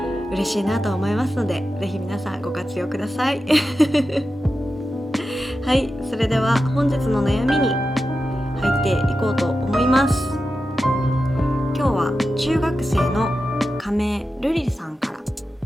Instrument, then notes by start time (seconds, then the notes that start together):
grand piano
Already playing: F2 F3 G#3 D4 G#4 G#5 A#5
0.00 F4
0.33 D4
0.65 G2 G5
1.03 D3
1.37 B3
1.72 D4
2.09 B3
2.43 B4
2.80 D4
3.15 B3
3.48 G2
3.84 D3
4.21 B3
4.56 D4
4.93 B3
5.28 B4
5.64 D4
6.00 B3
6.31 C2
6.92 C4
7.48 G3 G5 G6
8.09 D#4
8.62 G2 F5 F6
9.20 C4
9.73 G3 D#5 D#6
10.31 D#4
10.83 C2 C5 C6
11.38 D4
11.93 G#3
12.47 F4
12.97 B1 D5 D6
13.52 D4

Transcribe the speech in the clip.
嬉しいなと思いますので是非皆さんご活用ください。はいそれでは本日の悩みに入っていこうと思います。今日は中学生の亀ルリさんから